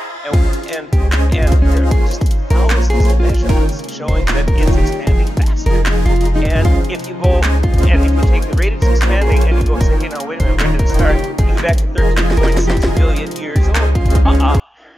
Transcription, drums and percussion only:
0.33 kick, closed hi-hat, crash
0.53 closed hi-hat
0.64 closed hi-hat
0.68 closed hi-hat
0.73 closed hi-hat
0.93 kick, closed hi-hat
1.12 clap, closed hi-hat
1.32 kick, closed hi-hat
1.43 closed hi-hat
1.47 closed hi-hat
1.52 kick, closed hi-hat
1.72 closed hi-hat
1.77 closed hi-hat
1.91 kick, closed hi-hat
2.11 closed hi-hat
2.21 kick, closed hi-hat
2.26 closed hi-hat
2.31 closed hi-hat
2.50 closed hi-hat
2.70 clap, closed hi-hat
2.90 closed hi-hat
3.00 closed hi-hat
3.05 closed hi-hat
3.10 closed hi-hat
3.29 kick, closed hi-hat
3.34 closed hi-hat
3.49 kick, closed hi-hat
3.69 closed hi-hat
3.79 closed hi-hat
3.84 closed hi-hat
3.89 closed hi-hat
4.08 kick, closed hi-hat
4.28 clap, closed hi-hat
4.48 kick, closed hi-hat
4.58 closed hi-hat
4.63 closed hi-hat
4.67 kick, closed hi-hat
4.87 closed hi-hat
4.92 closed hi-hat
5.07 kick, closed hi-hat
5.27 closed hi-hat
5.37 kick, closed hi-hat
5.42 closed hi-hat
5.46 closed hi-hat
5.66 closed hi-hat
5.86 clap, closed hi-hat
6.06 closed hi-hat
6.16 closed hi-hat
6.21 closed hi-hat
6.25 closed hi-hat
6.45 kick, closed hi-hat
6.50 closed hi-hat
6.65 kick, closed hi-hat
6.84 closed hi-hat
6.95 closed hi-hat
6.99 closed hi-hat
7.04 closed hi-hat
7.24 kick, closed hi-hat
7.44 clap, closed hi-hat
7.63 kick, closed hi-hat
7.74 closed hi-hat
7.78 closed hi-hat
7.83 kick, closed hi-hat
8.03 closed hi-hat
8.08 closed hi-hat
8.23 kick, closed hi-hat
8.42 closed hi-hat
8.53 kick, closed hi-hat
8.58 closed hi-hat
8.62 closed hi-hat
8.82 closed hi-hat
9.02 clap, closed hi-hat
9.22 closed hi-hat
9.32 closed hi-hat
9.37 closed hi-hat
9.41 closed hi-hat
9.61 kick, closed hi-hat
9.66 closed hi-hat
9.81 kick, closed hi-hat
10.00 closed hi-hat
10.11 closed hi-hat
10.15 closed hi-hat
10.20 closed hi-hat
10.40 kick, closed hi-hat
10.60 clap, closed hi-hat
10.79 kick, closed hi-hat
10.90 closed hi-hat
10.94 closed hi-hat
10.99 kick, closed hi-hat
11.19 closed hi-hat
11.24 closed hi-hat
11.38 kick, closed hi-hat
11.58 clap, closed hi-hat
11.69 kick, closed hi-hat
11.73 closed hi-hat
11.78 closed hi-hat
11.98 closed hi-hat
12.17 snare, clap, closed hi-hat
12.31 snare
12.37 closed hi-hat
12.44 snare, closed hi-hat
12.52 closed hi-hat
12.57 snare, closed hi-hat
12.70 snare
12.77 kick, closed hi-hat
12.82 snare, closed hi-hat
12.97 kick, closed hi-hat
13.16 closed hi-hat
13.27 closed hi-hat
13.31 closed hi-hat
13.36 closed hi-hat
13.56 kick, closed hi-hat
13.75 clap, closed hi-hat
13.95 kick, closed hi-hat
14.06 closed hi-hat
14.10 closed hi-hat
14.15 kick, closed hi-hat
14.35 closed hi-hat
14.40 closed hi-hat
14.54 kick, closed hi-hat

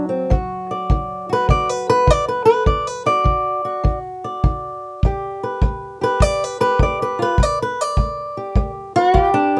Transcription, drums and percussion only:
0.31 kick
0.90 kick
1.49 kick
2.08 kick
2.66 kick
3.26 kick
3.85 kick
4.44 kick
5.03 kick
5.62 kick
6.20 kick
6.79 kick
7.38 kick
7.97 kick
8.55 kick
9.15 kick

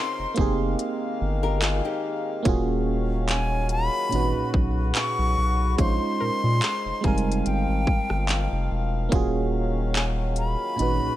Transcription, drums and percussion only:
0.36 kick, closed hi-hat
0.79 closed hi-hat
1.62 clap, closed hi-hat
2.45 kick, closed hi-hat
3.28 clap, closed hi-hat
3.69 closed hi-hat
4.12 closed hi-hat
4.54 kick
4.95 clap, closed hi-hat
5.78 kick, closed hi-hat
6.62 clap, closed hi-hat
7.04 kick, closed hi-hat
7.18 closed hi-hat
7.32 closed hi-hat
7.46 closed hi-hat
7.87 kick
8.10 cross-stick
8.29 clap, closed hi-hat
9.12 kick, closed hi-hat
9.95 clap, closed hi-hat
10.36 closed hi-hat
10.79 closed hi-hat

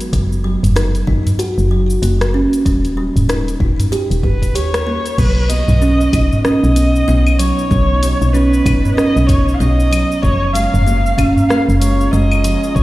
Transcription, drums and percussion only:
0.00 closed hi-hat, cabasa
0.13 kick, closed hi-hat, cabasa
0.32 cabasa
0.63 closed hi-hat, udu, cabasa
0.76 cross-stick, closed hi-hat, cabasa
0.95 closed hi-hat, cabasa
1.07 kick
1.26 closed hi-hat, udu, cabasa
1.39 closed hi-hat, cabasa
1.58 cabasa
1.90 cabasa
2.03 closed hi-hat, cabasa
2.21 cross-stick, closed hi-hat, cabasa
2.53 closed hi-hat, cabasa
2.66 kick, closed hi-hat, cabasa
2.85 closed hi-hat, cabasa
3.16 closed hi-hat, udu, cabasa
3.29 cross-stick, closed hi-hat, cabasa
3.48 closed hi-hat, cabasa
3.60 kick
3.79 closed hi-hat, udu, cabasa
3.93 closed hi-hat, cabasa
4.11 closed hi-hat, cabasa
4.23 kick, udu
4.42 kick, closed hi-hat, cabasa
4.56 closed hi-hat, cabasa
4.74 cross-stick, closed hi-hat, cabasa
5.06 closed hi-hat, cabasa
5.18 kick, crash, cabasa
5.50 closed hi-hat, cabasa
5.68 udu, cabasa
5.82 cabasa
6.01 cabasa
6.13 kick, closed hi-hat, cabasa, claves
6.32 udu, cabasa
6.45 cross-stick, cabasa
6.64 cabasa
6.76 closed hi-hat, cabasa
6.96 cabasa
7.08 cabasa
7.27 cabasa, claves
7.39 closed hi-hat, cabasa
7.59 cabasa
7.71 kick, cabasa
8.03 closed hi-hat, cabasa
8.22 cabasa
8.35 cabasa
8.54 cabasa
8.66 kick, closed hi-hat, cabasa, claves
8.85 udu, cabasa
8.98 cross-stick, cabasa
9.17 cabasa
9.29 kick, closed hi-hat, udu, cabasa
9.48 cabasa
9.61 cabasa
9.80 cabasa
9.93 closed hi-hat, cabasa, claves
10.12 cabasa
10.23 kick, cabasa
10.55 closed hi-hat, cabasa
10.74 udu, cabasa
10.87 cabasa
11.06 cabasa
11.18 kick, closed hi-hat, cabasa, claves
11.36 udu, cabasa
11.50 cross-stick, cabasa
11.69 cabasa
11.82 closed hi-hat, cabasa
12.01 cabasa
12.14 cabasa
12.32 cabasa, claves
12.44 closed hi-hat, cabasa
12.64 cabasa
12.76 kick, cabasa

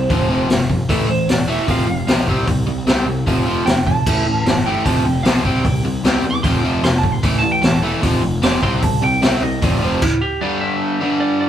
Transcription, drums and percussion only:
0.10 kick, open hi-hat
0.50 snare, open hi-hat
0.69 kick
0.89 kick, open hi-hat
1.29 snare, open hi-hat
1.68 kick, open hi-hat
2.08 snare, open hi-hat
2.28 kick
2.47 kick, open hi-hat
2.87 snare, open hi-hat
3.27 kick, open hi-hat
3.67 snare, open hi-hat
3.87 kick
4.07 kick, crash
4.46 snare, open hi-hat
4.86 kick, open hi-hat
5.25 snare, open hi-hat
5.45 kick
5.65 kick, open hi-hat
6.04 snare, open hi-hat
6.44 kick, open hi-hat
6.84 snare, open hi-hat
7.03 kick
7.23 kick, open hi-hat
7.63 snare, open hi-hat
8.03 kick, open hi-hat
8.43 snare, open hi-hat
8.63 kick
8.82 kick, open hi-hat
9.22 snare, open hi-hat
9.62 kick, open hi-hat
10.02 kick, crash

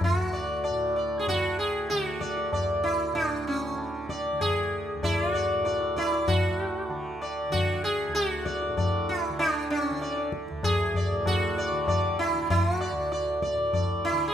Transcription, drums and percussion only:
0.01 tabla tin, tabla ge
0.64 tabla na
1.27 tabla tin, tabla ge
1.89 tabla te
2.05 tabla te
2.21 tabla ke
2.37 tabla te
2.53 tabla na, tabla ge
3.15 tabla na
3.78 tabla na
4.09 tabla ke
4.41 tabla na, tabla ge
5.03 tabla na, tabla ge
5.34 tabla ge
5.65 tabla te
5.80 tabla te
5.97 tabla ke
6.13 tabla te
6.28 tabla tin, tabla ge
6.90 tabla na
7.22 tabla na
7.54 tabla tin, tabla ge
8.15 tabla te
8.31 tabla te
8.46 tabla ke
8.62 tabla te
8.78 tabla na, tabla ge
9.39 tabla na
10.01 tabla te
10.16 tabla te
10.32 tabla ke
10.48 tabla te
10.63 tabla na, tabla ge
10.94 tabla ge
11.26 tabla na, tabla ge
11.57 tabla te
11.88 tabla na, tabla ge
12.19 tabla te
12.50 tabla tin, tabla ge
13.12 tabla te
13.28 tabla te
13.42 tabla ke
13.58 tabla te
13.73 tabla tin, tabla ge

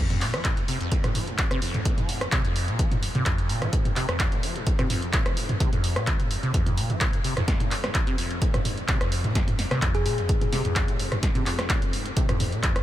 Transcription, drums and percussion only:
0.10 closed hi-hat, mid tom
0.21 clap, open hi-hat
0.34 cross-stick, closed hi-hat
0.44 kick, clap, closed hi-hat
0.57 closed hi-hat
0.68 open hi-hat
0.81 closed hi-hat
0.92 kick, closed hi-hat
1.04 cross-stick, closed hi-hat, mid tom
1.15 mid tom, open hi-hat
1.27 closed hi-hat
1.38 kick, clap, closed hi-hat
1.51 cross-stick, closed hi-hat
1.62 open hi-hat
1.74 closed hi-hat, mid tom
1.85 kick, closed hi-hat
1.98 closed hi-hat, mid tom
2.09 open hi-hat
2.21 cross-stick, closed hi-hat
2.32 kick, clap, closed hi-hat
2.45 closed hi-hat
2.56 open hi-hat
2.68 closed hi-hat
2.79 kick, closed hi-hat
2.92 closed hi-hat, mid tom
3.03 open hi-hat
3.15 closed hi-hat, mid tom
3.26 kick, clap, closed hi-hat
3.38 closed hi-hat
3.49 open hi-hat
3.62 cross-stick, closed hi-hat, mid tom
3.73 kick, closed hi-hat
3.85 closed hi-hat, mid tom
3.96 clap, open hi-hat
4.09 cross-stick, closed hi-hat
4.19 kick, clap, closed hi-hat
4.32 closed hi-hat
4.43 open hi-hat
4.56 closed hi-hat
4.67 kick, closed hi-hat
4.79 cross-stick, closed hi-hat, mid tom
4.90 mid tom, open hi-hat
5.02 closed hi-hat
5.13 kick, clap, closed hi-hat
5.26 cross-stick, closed hi-hat
5.37 open hi-hat
5.49 closed hi-hat, mid tom
5.60 kick, closed hi-hat
5.73 closed hi-hat, mid tom
5.84 open hi-hat
5.96 cross-stick, closed hi-hat
6.07 kick, clap, closed hi-hat
6.20 closed hi-hat
6.31 open hi-hat
6.43 closed hi-hat
6.54 kick, closed hi-hat
6.66 closed hi-hat, mid tom
6.78 open hi-hat
6.90 closed hi-hat, mid tom
7.01 kick, clap, closed hi-hat
7.13 closed hi-hat
7.24 open hi-hat
7.37 cross-stick, closed hi-hat, mid tom
7.48 kick, snare, closed hi-hat
7.60 closed hi-hat, mid tom
7.71 clap, open hi-hat
7.84 cross-stick, snare, closed hi-hat
7.94 kick, clap, closed hi-hat
8.07 closed hi-hat
8.18 open hi-hat
8.31 closed hi-hat
8.42 kick, closed hi-hat
8.54 cross-stick, closed hi-hat, mid tom
8.65 mid tom, open hi-hat
8.77 closed hi-hat
8.88 kick, clap, closed hi-hat
9.01 cross-stick, closed hi-hat
9.12 open hi-hat
9.24 closed hi-hat, mid tom
9.35 kick, snare, closed hi-hat
9.48 closed hi-hat, mid tom
9.59 snare, open hi-hat
9.71 cross-stick, snare, closed hi-hat
9.82 kick, clap, closed hi-hat
9.95 closed hi-hat
10.06 open hi-hat
10.18 closed hi-hat
10.29 kick, closed hi-hat
10.41 closed hi-hat, mid tom
10.53 snare, open hi-hat
10.65 closed hi-hat, mid tom
10.76 kick, clap, closed hi-hat
10.88 closed hi-hat
10.99 open hi-hat
11.12 cross-stick, closed hi-hat, mid tom
11.23 kick, snare, closed hi-hat
11.35 closed hi-hat, mid tom
11.46 clap, open hi-hat
11.59 cross-stick, snare, closed hi-hat
11.69 kick, clap, closed hi-hat
11.82 closed hi-hat
11.93 open hi-hat
12.06 closed hi-hat
12.17 kick, closed hi-hat
12.29 cross-stick, closed hi-hat, mid tom
12.40 mid tom, open hi-hat
12.52 closed hi-hat
12.63 kick, clap, closed hi-hat
12.76 cross-stick, closed hi-hat

